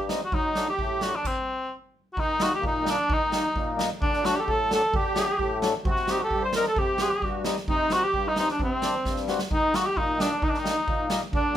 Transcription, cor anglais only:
Already playing: G4
0.25 F#4
0.35 D#4
0.70 G4
1.03 F#4
1.15 D4
1.27 C4
2.13 F#4
2.20 D#4
2.42 F#4
2.55 G4
2.67 D#4
2.90 D4
3.13 D#4
4.02 D4
4.25 F#4
4.36 G4 A4
4.42 G4
4.49 A4
4.73 A4
4.97 G4
5.90 F#4
6.12 G4
6.23 A4
6.44 C5
6.56 A#4
6.67 A4
6.78 G4
7.69 D#4
7.92 F#4
8.04 G4
8.28 D#4
8.39 D#4
8.51 D4
8.64 C4
9.52 D#4
9.75 F#4
9.86 G4
9.97 D#4
10.20 D4
10.43 D#4
10.49 D4
10.58 D#4
11.35 D4

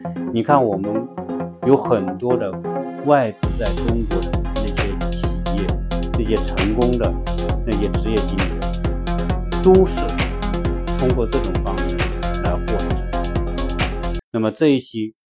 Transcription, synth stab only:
0.16 F3 C4 G#4
0.50 F3 C4 G#4
0.84 F3 C4 G#4
1.29 F3 C4 G#4
1.63 F3 C4 G#4
1.97 F3 C4 G#4
2.30 F3 C4 G#4
2.64 F3 C4 G#4
3.43 F3 C4 G#4
3.77 F3 C4 G#4
4.11 F3 C4 G#4
4.45 F3 C4 G#4
4.90 F3 C4 G#4
5.24 F3 C4 G#4
5.57 F3 C4 G#4
5.91 F3 C4 G#4
6.25 F3 C4 G#4
6.70 F3 C4 G#4
7.04 F3 C4 G#4
7.38 F3 C4 G#4
7.72 F3 C4 G#4
8.06 F3 C4 G#4
8.51 F3 C4 G#4
8.84 F3 C4 G#4
9.18 F3 C4 G#4
9.52 F3 C4 G#4
9.86 F3 C4 G#4
10.09 F3 C4 G#4
10.31 F3 C4 G#4
10.65 F3 C4 G#4
10.99 F3 C4 G#4
11.33 F3 C4 G#4
11.66 F3 C4 G#4
12.12 F3 C4 G#4
12.45 F3 C4 G#4
12.79 F3 C4 G#4
13.13 F3 C4 G#4
13.47 F3 C4 G#4
13.92 F3 C4 G#4

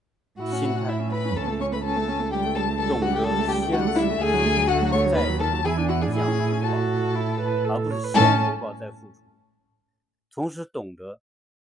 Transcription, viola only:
0.40 E4
0.52 C#4
0.64 E4
0.76 C#4
0.88 E4
1.00 C#4
1.13 E4
1.25 C#4
1.36 C#4
1.48 A3
1.60 C#4
1.72 A3
1.84 C#4
1.97 A3
2.09 C#4
2.20 A3
2.33 G3
2.45 A3
2.56 G3
2.68 A3
2.80 G3
2.92 A3
3.04 G3
3.15 A3
3.28 G3
3.40 A3
3.52 G3
3.63 A3
3.75 G3
3.87 A3
3.98 G3
4.10 A3
4.22 A3
4.33 F#3
4.46 A3
4.57 F#3
4.70 A3
4.82 F#3
4.94 A3
5.06 F#3
5.17 D#3
5.29 F#3
5.41 D#3
5.52 F#3
5.65 E4
5.77 D4
5.89 E4
6.02 D4
6.15 E4
6.27 C#4
6.40 E4
6.52 C#4
6.65 F#4
7.15 E4
7.40 B4
7.65 A4
7.91 C#5
8.04 B4
8.16 C#4

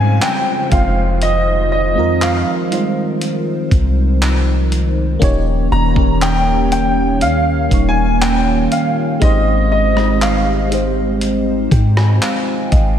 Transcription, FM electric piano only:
Already playing: G3 G#3 C4 C#4 F4
0.69 G#3 C4 D#4 F4
0.74 C5
1.94 G#3 C4 D#4 F4
1.99 A#4
2.69 G3 C4 D#4 F4
2.74 G#3 C5
5.19 A#3 C#4 D#4 G4
5.24 C#5
5.94 A#3 C#4 D#4 G4
5.99 A#4
7.69 G3 A#3 C#4 D#4
7.74 C#5
9.20 G#3 C4 D#4 G4
9.24 C5
9.94 G#3 C4 D#4 G4
9.99 D#5
10.69 G#3 C4 D#4 G4
10.74 C5
11.72 G5
11.97 G#5
12.22 F5
12.71 D#5

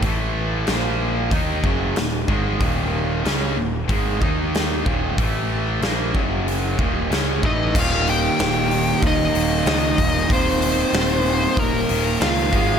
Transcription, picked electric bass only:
0.03 A1
0.69 A#1
1.32 D#2
1.64 F#1
1.97 D#1
2.28 G#1
2.61 D#1
3.25 C#2
3.57 D#1
3.90 G#1
4.22 D#2
4.86 D#1
5.19 A1
5.81 A#1
6.15 F#1
6.80 D#1
7.10 C#2
7.43 A1
8.40 D#1
9.03 D#1
9.35 D#1
9.66 C#2
9.99 D#1
10.30 D#1
10.93 D#1
11.57 D#1
11.89 D#1
12.21 C#2
12.53 G#1

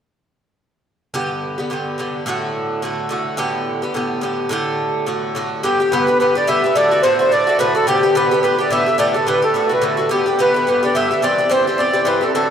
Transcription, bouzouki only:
1.14 G2 D3 B3 G4
1.58 D3 B3 G4
1.70 G2 D3 B3 G4
1.98 G2 D3 B3 G4
2.26 A2 D3 A3 F#4
2.82 A2 D3 A3 F#4
3.09 A2 D3 A3 F#4
3.37 A2 D3 B3 G4
3.82 D3 B3 G4
3.94 A2 D3 B3 G4
4.21 A2 D3 B3 G4
4.49 A2 D3 A3 G4
5.06 A2 D3 A3 F#4
5.35 A2 D3 A3 F#4
5.63 G2 D3 B3 G4
5.80 D3 B3 G4
5.92 G2 D3 B3 G4
6.07 D3 B3 G4
6.20 G2 D3 B3 G4
6.35 D3 B3 G4
6.47 G2 D3 B3 G4
6.64 D3 B3 G4
6.75 A2 D3 A3 F#4
6.91 D3 A3 F#4
7.03 A2 D3 A3 F#4
7.19 D3 A3 F#4
7.32 A2 D3 A3 F#4
7.47 D3 A3 F#4
7.59 A2 D3 A3 F#4
7.75 D3 A3 F#4
7.87 A2 D3 B3 G4
8.03 D3 B3 G4
8.15 A2 D3 B3 G4
8.31 D3 B3 G4
8.43 A2 D3 B3 G4
8.59 D3 B3 G4
8.70 A2 D3 B3 G4
8.86 D3 B3 G4
8.98 A2 D3 A3 G4
9.14 D3 A3 G4
9.27 A2 D3 A3 G4
9.42 D3 A3 G4
9.54 A2 D3 A3 F#4
9.69 D3 A3 F#4
9.82 A2 D3 A3 F#4
9.97 D3 A3 F#4
10.09 G2 D3 B3 G4
10.26 D3 B3 G4
10.39 G2 D3 B3 G4
10.54 D3 B3 G4
10.67 G2 D3 B3 G4
10.83 D3 B3 G4
10.95 G2 D3 B3 G4
11.11 D3 B3 G4
11.22 G2 E3 C4 G4
11.38 E3 C4 G4
11.49 G2 E3 C4 G4
11.67 E3 C4 G4
11.78 G2 E3 C4 G4
11.93 E3 C4 G4
12.05 G2 E3 C4 G4
12.21 E3 C4 G4
12.35 A2 D3 C4 F#4

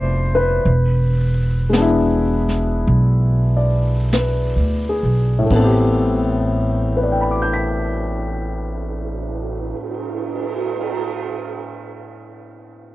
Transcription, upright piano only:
Already playing: B2 A3 D4 E4 F4 C5 D5
0.35 B4
1.69 G#3 B3
1.77 D4
1.81 E4
3.57 D5
4.13 B4
4.89 G#4
5.39 A2
5.45 A3
5.51 B3 A4
5.58 C4
5.64 G4
6.97 B4
7.03 D5
7.12 G5
7.21 B5
7.31 D6
7.42 G6
7.54 B6

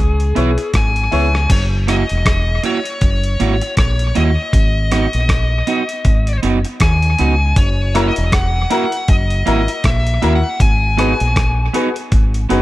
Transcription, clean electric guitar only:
0.35 B3 E4 G#4
0.58 muted clean electric guitar stroke
1.12 B3 E4 G#4
1.34 muted clean electric guitar stroke
1.87 A#3 E4 F#4
2.63 A#3 E4 F#4
3.40 A#3 E4 F#4
3.62 muted clean electric guitar stroke
4.15 A#3 E4 F#4
4.92 B3 D#4 F#4
5.67 B3 D#4 F#4
6.43 B3 D#4 F#4
6.65 muted clean electric guitar stroke
7.19 B3 D#4 F#4
7.95 A#3 E4 F#4
8.70 A#3 E4 F#4
9.46 A#3 E4 F#4
9.68 muted clean electric guitar stroke
10.22 A#3 E4 F#4
10.97 B3 D#4 F#4
11.73 B3 D#4 F#4
12.49 B3 D#4 F#4

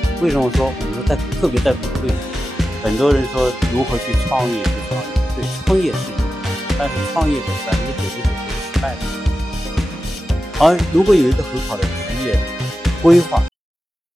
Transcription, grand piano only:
0.04 G3 A#3 D#4 A#4
0.81 G3 A#3 D#4 A#4
1.83 G3 A#3 D#4 C5
2.09 G#3 C4 F4 C5
2.86 G#3 C4 F4 C5
4.14 G3 C4 D#4 C5
4.91 D#3 C4 D#4 C5
5.94 G3 C4 D#4 D5
6.19 G3 A#3 D4 A#4
6.96 G3 A#3 D4 A#4
8.24 G3 A#3 D#4 A#4
9.01 G3 A#3 D#4 A#4
9.65 G3 A#3 D#4 C5
10.29 G#3 C4 F4 C5
11.06 G#3 C4 F4 C5
12.34 G3 C4 D#4 C5
13.11 D#3 C4 D#4 C5

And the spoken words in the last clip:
为什么说我们说在特别在国内，很多人说如何去创业去创业？对，创业是一个方向，但是创业者百分之九十九都是失败的。而如果有一个很好的职业的规划，